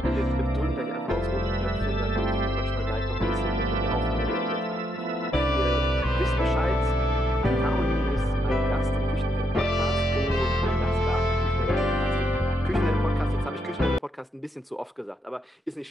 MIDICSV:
0, 0, Header, 1, 5, 480
1, 0, Start_track
1, 0, Key_signature, 0, "major"
1, 0, Tempo, 705053
1, 749, Time_signature, 6, 3, 24, 8
1, 9520, End_track
2, 0, Start_track
2, 0, Title_t, "Horn section"
2, 0, Program_c, 0, 61
2, 3633, Note_on_c, 0, 71, 82
2, 3634, Note_on_c, 0, 74, 104
2, 3641, Note_on_c, 0, 67, 71
2, 4086, Note_off_c, 0, 74, 0
2, 4109, Note_on_c, 0, 72, 92
2, 4326, Note_off_c, 0, 71, 0
2, 4329, Note_off_c, 0, 67, 0
2, 4341, Note_on_c, 0, 69, 93
2, 4350, Note_on_c, 0, 64, 74
2, 4351, Note_off_c, 0, 72, 0
2, 4351, Note_on_c, 0, 62, 72
2, 5044, Note_off_c, 0, 62, 0
2, 5044, Note_off_c, 0, 64, 0
2, 5066, Note_on_c, 0, 67, 82
2, 5067, Note_off_c, 0, 69, 0
2, 5077, Note_on_c, 0, 59, 63
2, 5082, Note_on_c, 0, 60, 57
2, 5609, Note_off_c, 0, 67, 0
2, 5768, Note_off_c, 0, 59, 0
2, 5770, Note_off_c, 0, 60, 0
2, 6523, Note_on_c, 0, 67, 81
2, 6524, Note_on_c, 0, 74, 116
2, 6525, Note_on_c, 0, 69, 78
2, 6971, Note_off_c, 0, 74, 0
2, 7005, Note_on_c, 0, 72, 102
2, 7210, Note_off_c, 0, 67, 0
2, 7212, Note_off_c, 0, 69, 0
2, 7238, Note_on_c, 0, 60, 71
2, 7239, Note_off_c, 0, 72, 0
2, 7241, Note_on_c, 0, 64, 68
2, 7257, Note_on_c, 0, 69, 100
2, 7928, Note_off_c, 0, 60, 0
2, 7929, Note_off_c, 0, 64, 0
2, 7965, Note_off_c, 0, 69, 0
2, 7970, Note_on_c, 0, 60, 59
2, 7972, Note_on_c, 0, 62, 60
2, 7984, Note_on_c, 0, 67, 80
2, 8508, Note_off_c, 0, 67, 0
2, 8654, Note_off_c, 0, 60, 0
2, 8655, Note_off_c, 0, 62, 0
2, 9407, Note_on_c, 0, 71, 87
2, 9409, Note_on_c, 0, 67, 65
2, 9413, Note_on_c, 0, 64, 65
2, 9520, Note_off_c, 0, 64, 0
2, 9520, Note_off_c, 0, 67, 0
2, 9520, Note_off_c, 0, 71, 0
2, 9520, End_track
3, 0, Start_track
3, 0, Title_t, "Grand piano"
3, 0, Program_c, 1, 0
3, 0, Control_c, 1, 64, 127
3, 21, Note_on_c, 1, 58, 64
3, 24, Note_on_c, 1, 62, 54
3, 29, Note_on_c, 1, 48, 61
3, 31, Note_on_c, 1, 64, 53
3, 36, Note_on_c, 1, 72, 72
3, 38, Control_c, 1, 64, 0
3, 169, Control_c, 1, 64, 127
3, 498, Note_off_c, 1, 58, 0
3, 500, Note_off_c, 1, 62, 0
3, 503, Note_off_c, 1, 64, 0
3, 506, Note_off_c, 1, 72, 0
3, 722, Note_off_c, 1, 48, 0
3, 736, Note_on_c, 1, 57, 78
3, 742, Note_on_c, 1, 64, 70
3, 745, Note_on_c, 1, 65, 80
3, 755, Note_on_c, 1, 72, 91
3, 757, Control_c, 1, 64, 0
3, 878, Control_c, 1, 64, 127
3, 1216, Note_off_c, 1, 57, 0
3, 1219, Note_off_c, 1, 64, 0
3, 1221, Note_off_c, 1, 65, 0
3, 1226, Note_off_c, 1, 72, 0
3, 1468, Note_on_c, 1, 57, 54
3, 1473, Note_on_c, 1, 64, 46
3, 1479, Note_on_c, 1, 65, 49
3, 1482, Note_on_c, 1, 67, 59
3, 1943, Note_off_c, 1, 57, 0
3, 1945, Note_off_c, 1, 64, 0
3, 1948, Note_off_c, 1, 65, 0
3, 1950, Note_off_c, 1, 67, 0
3, 2179, Note_on_c, 1, 57, 66
3, 2186, Note_on_c, 1, 64, 64
3, 2191, Note_on_c, 1, 43, 58
3, 2193, Note_on_c, 1, 65, 58
3, 2197, Note_on_c, 1, 71, 69
3, 2199, Control_c, 1, 64, 0
3, 2302, Control_c, 1, 64, 127
3, 2659, Note_off_c, 1, 57, 0
3, 2662, Note_off_c, 1, 64, 0
3, 2666, Note_off_c, 1, 65, 0
3, 2668, Note_off_c, 1, 71, 0
3, 2884, Note_off_c, 1, 43, 0
3, 2901, Note_on_c, 1, 57, 64
3, 2909, Note_on_c, 1, 64, 54
3, 2910, Note_on_c, 1, 65, 59
3, 2918, Note_on_c, 1, 71, 69
3, 3380, Note_off_c, 1, 57, 0
3, 3384, Note_off_c, 1, 64, 0
3, 3384, Note_off_c, 1, 65, 0
3, 3388, Note_off_c, 1, 71, 0
3, 3626, Note_on_c, 1, 60, 77
3, 3630, Note_on_c, 1, 64, 72
3, 3633, Note_on_c, 1, 50, 64
3, 3638, Note_on_c, 1, 71, 74
3, 3640, Control_c, 1, 64, 0
3, 3640, Note_on_c, 1, 74, 85
3, 3773, Control_c, 1, 64, 127
3, 4102, Note_off_c, 1, 60, 0
3, 4104, Note_off_c, 1, 64, 0
3, 4108, Note_off_c, 1, 71, 0
3, 4110, Note_off_c, 1, 74, 0
3, 4326, Note_off_c, 1, 50, 0
3, 4348, Note_on_c, 1, 60, 66
3, 4353, Note_on_c, 1, 64, 60
3, 4355, Note_on_c, 1, 71, 58
3, 4362, Note_on_c, 1, 76, 69
3, 4824, Note_off_c, 1, 60, 0
3, 4826, Note_off_c, 1, 64, 0
3, 4827, Note_off_c, 1, 71, 0
3, 4831, Note_off_c, 1, 76, 0
3, 5059, Note_on_c, 1, 59, 64
3, 5065, Note_on_c, 1, 67, 69
3, 5067, Note_on_c, 1, 45, 67
3, 5070, Note_on_c, 1, 71, 73
3, 5074, Note_on_c, 1, 74, 83
3, 5081, Control_c, 1, 64, 0
3, 5104, Note_on_c, 1, 48, 82
3, 5110, Note_off_c, 1, 59, 0
3, 5211, Control_c, 1, 64, 127
3, 5542, Note_off_c, 1, 67, 0
3, 5545, Note_off_c, 1, 71, 0
3, 5547, Note_off_c, 1, 74, 0
3, 5561, Note_off_c, 1, 48, 0
3, 5762, Note_off_c, 1, 45, 0
3, 5779, Note_on_c, 1, 60, 76
3, 5786, Note_on_c, 1, 67, 68
3, 5793, Note_on_c, 1, 71, 73
3, 5799, Note_on_c, 1, 76, 84
3, 6259, Note_off_c, 1, 60, 0
3, 6263, Note_off_c, 1, 67, 0
3, 6266, Note_off_c, 1, 71, 0
3, 6269, Note_off_c, 1, 76, 0
3, 6500, Note_on_c, 1, 57, 82
3, 6505, Note_on_c, 1, 65, 74
3, 6510, Note_on_c, 1, 67, 77
3, 6517, Note_on_c, 1, 75, 70
3, 6522, Control_c, 1, 64, 0
3, 6559, Note_off_c, 1, 75, 0
3, 6561, Note_on_c, 1, 76, 85
3, 6639, Control_c, 1, 64, 127
3, 6979, Note_off_c, 1, 57, 0
3, 6982, Note_off_c, 1, 65, 0
3, 6985, Note_off_c, 1, 67, 0
3, 7010, Note_off_c, 1, 76, 0
3, 7231, Note_on_c, 1, 57, 63
3, 7235, Note_on_c, 1, 53, 56
3, 7241, Note_on_c, 1, 67, 55
3, 7241, Note_on_c, 1, 76, 53
3, 7277, Note_off_c, 1, 76, 0
3, 7287, Note_on_c, 1, 76, 74
3, 7705, Note_off_c, 1, 57, 0
3, 7707, Note_off_c, 1, 53, 0
3, 7710, Note_off_c, 1, 67, 0
3, 7733, Note_off_c, 1, 76, 0
3, 7951, Note_on_c, 1, 60, 79
3, 7958, Note_on_c, 1, 65, 70
3, 7961, Control_c, 1, 64, 0
3, 7962, Note_on_c, 1, 43, 61
3, 7964, Note_on_c, 1, 67, 74
3, 7965, Note_on_c, 1, 73, 74
3, 8003, Note_off_c, 1, 73, 0
3, 8013, Note_on_c, 1, 74, 90
3, 8088, Control_c, 1, 64, 127
3, 8425, Note_off_c, 1, 60, 0
3, 8428, Note_off_c, 1, 65, 0
3, 8431, Note_off_c, 1, 67, 0
3, 8456, Note_off_c, 1, 74, 0
3, 8649, Note_off_c, 1, 43, 0
3, 8671, Note_on_c, 1, 57, 75
3, 8676, Note_on_c, 1, 43, 67
3, 8677, Note_on_c, 1, 65, 74
3, 8680, Control_c, 1, 64, 0
3, 8681, Note_on_c, 1, 67, 67
3, 8688, Note_on_c, 1, 69, 66
3, 8724, Note_off_c, 1, 69, 0
3, 8731, Note_on_c, 1, 71, 84
3, 8782, Control_c, 1, 64, 127
3, 9144, Note_off_c, 1, 57, 0
3, 9148, Note_off_c, 1, 65, 0
3, 9150, Note_off_c, 1, 67, 0
3, 9174, Note_off_c, 1, 71, 0
3, 9366, Note_off_c, 1, 43, 0
3, 9390, Note_on_c, 1, 55, 80
3, 9396, Note_on_c, 1, 52, 59
3, 9398, Note_on_c, 1, 60, 70
3, 9398, Note_on_c, 1, 64, 74
3, 9401, Control_c, 1, 64, 0
3, 9408, Note_on_c, 1, 71, 84
3, 9511, Control_c, 1, 64, 127
3, 9520, Note_off_c, 1, 52, 0
3, 9520, Note_off_c, 1, 55, 0
3, 9520, Note_off_c, 1, 60, 0
3, 9520, Note_off_c, 1, 64, 0
3, 9520, Note_off_c, 1, 71, 0
3, 9520, End_track
4, 0, Start_track
4, 0, Title_t, "Tonewheel organ"
4, 0, Program_c, 2, 16
4, 28, Note_on_c, 2, 52, 45
4, 33, Note_on_c, 2, 58, 38
4, 33, Note_on_c, 2, 62, 50
4, 721, Note_off_c, 2, 52, 0
4, 724, Note_off_c, 2, 58, 0
4, 724, Note_off_c, 2, 62, 0
4, 745, Note_on_c, 2, 55, 42
4, 747, Note_on_c, 2, 57, 44
4, 750, Note_on_c, 2, 76, 52
4, 993, Note_on_c, 2, 71, 81
4, 1214, Note_off_c, 2, 71, 0
4, 1254, Note_on_c, 2, 69, 67
4, 1454, Note_off_c, 2, 57, 0
4, 1457, Note_off_c, 2, 55, 0
4, 1462, Note_on_c, 2, 57, 38
4, 1465, Note_on_c, 2, 55, 39
4, 1468, Note_on_c, 2, 60, 54
4, 1482, Note_on_c, 2, 67, 75
4, 1489, Note_off_c, 2, 69, 0
4, 1681, Note_off_c, 2, 57, 0
4, 1683, Note_off_c, 2, 55, 0
4, 1881, Note_off_c, 2, 67, 0
4, 1887, Note_on_c, 2, 71, 54
4, 1942, Note_off_c, 2, 71, 0
4, 1953, Note_on_c, 2, 69, 72
4, 2162, Note_off_c, 2, 60, 0
4, 2164, Note_off_c, 2, 76, 0
4, 2182, Note_on_c, 2, 53, 44
4, 2184, Note_on_c, 2, 62, 48
4, 2185, Note_on_c, 2, 57, 42
4, 2187, Note_on_c, 2, 59, 45
4, 2195, Note_on_c, 2, 76, 54
4, 2199, Note_off_c, 2, 69, 0
4, 2201, Note_on_c, 2, 67, 68
4, 3121, Note_off_c, 2, 62, 0
4, 3124, Note_off_c, 2, 59, 0
4, 3129, Note_off_c, 2, 67, 0
4, 3378, Note_off_c, 2, 53, 0
4, 3381, Note_off_c, 2, 57, 0
4, 3386, Note_on_c, 2, 53, 37
4, 3389, Note_on_c, 2, 57, 37
4, 3391, Note_on_c, 2, 59, 34
4, 3398, Note_on_c, 2, 64, 41
4, 3605, Note_off_c, 2, 53, 0
4, 3606, Note_off_c, 2, 57, 0
4, 3607, Note_off_c, 2, 59, 0
4, 3607, Note_off_c, 2, 76, 0
4, 3611, Note_off_c, 2, 64, 0
4, 3632, Note_on_c, 2, 62, 58
4, 3634, Note_on_c, 2, 55, 61
4, 3636, Note_on_c, 2, 50, 62
4, 3636, Note_on_c, 2, 64, 75
4, 5060, Note_off_c, 2, 64, 0
4, 5068, Note_on_c, 2, 67, 77
4, 6485, Note_off_c, 2, 62, 0
4, 6486, Note_off_c, 2, 55, 0
4, 6488, Note_off_c, 2, 50, 0
4, 6510, Note_on_c, 2, 53, 61
4, 6510, Note_on_c, 2, 57, 64
4, 6517, Note_on_c, 2, 76, 59
4, 7936, Note_off_c, 2, 57, 0
4, 7940, Note_off_c, 2, 76, 0
4, 7941, Note_on_c, 2, 62, 56
4, 7949, Note_on_c, 2, 60, 64
4, 8659, Note_off_c, 2, 62, 0
4, 8663, Note_off_c, 2, 60, 0
4, 8680, Note_on_c, 2, 57, 59
4, 8681, Note_on_c, 2, 62, 56
4, 9363, Note_off_c, 2, 53, 0
4, 9384, Note_on_c, 2, 52, 67
4, 9388, Note_off_c, 2, 57, 0
4, 9389, Note_on_c, 2, 60, 56
4, 9520, Note_off_c, 2, 52, 0
4, 9520, Note_off_c, 2, 60, 0
4, 9520, Note_off_c, 2, 62, 0
4, 9520, Note_off_c, 2, 67, 0
4, 9520, End_track
5, 0, Start_track
5, 0, Title_t, "Fingered electric bass"
5, 0, Program_c, 3, 33
5, 24, Note_on_c, 3, 36, 94
5, 479, Note_off_c, 3, 36, 0
5, 753, Note_on_c, 3, 29, 78
5, 1204, Note_off_c, 3, 29, 0
5, 1227, Note_on_c, 3, 31, 66
5, 2162, Note_off_c, 3, 31, 0
5, 2186, Note_on_c, 3, 31, 81
5, 2641, Note_off_c, 3, 31, 0
5, 2665, Note_on_c, 3, 33, 78
5, 2896, Note_off_c, 3, 33, 0
5, 3635, Note_on_c, 3, 36, 82
5, 4086, Note_off_c, 3, 36, 0
5, 4114, Note_on_c, 3, 35, 77
5, 5046, Note_off_c, 3, 35, 0
5, 5069, Note_on_c, 3, 33, 90
5, 5523, Note_off_c, 3, 33, 0
5, 5553, Note_on_c, 3, 31, 79
5, 6485, Note_off_c, 3, 31, 0
5, 6515, Note_on_c, 3, 29, 94
5, 6966, Note_off_c, 3, 29, 0
5, 6999, Note_on_c, 3, 28, 85
5, 7928, Note_off_c, 3, 28, 0
5, 7957, Note_on_c, 3, 31, 103
5, 8407, Note_off_c, 3, 31, 0
5, 8438, Note_on_c, 3, 29, 81
5, 8656, Note_off_c, 3, 29, 0
5, 8674, Note_on_c, 3, 31, 100
5, 9125, Note_off_c, 3, 31, 0
5, 9393, Note_on_c, 3, 36, 85
5, 9520, Note_off_c, 3, 36, 0
5, 9520, End_track
0, 0, End_of_file